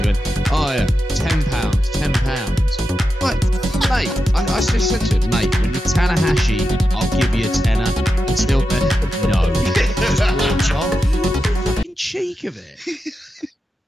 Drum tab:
HH |xxoxxxoxxxoxxxox|xxoxxxoxxxoxxxox|xxoxxxoxxxoxxxox|xxoxxxoxxxoxxxox|
CP |----x-------x---|----x-x-----x---|----x-------x---|----x-x-----x---|
SD |----------------|----------------|----------------|----------------|
BD |o---o---o---o---|o---o---o---o---|o---o---o---o---|o---o---o---o---|

HH |xxoxxxoxxxoxxxox|xxoxxxoxxxoxxxox|xxoxxxoxxxoxxxox|
CP |----x-------x---|----x-x-----x---|----x-------x---|
SD |----------------|----------------|r-r--r-r--r-r--r|
BD |o---o---o---o---|o---o---o---o---|o---o---o---o---|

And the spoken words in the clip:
He went, oh, yeah, £10, £10. Like, mate, I, I just said to him, mate, when you're Tanahashi, I'll give you a tenner. Until then, no. He just walked off. The fucking cheek of it.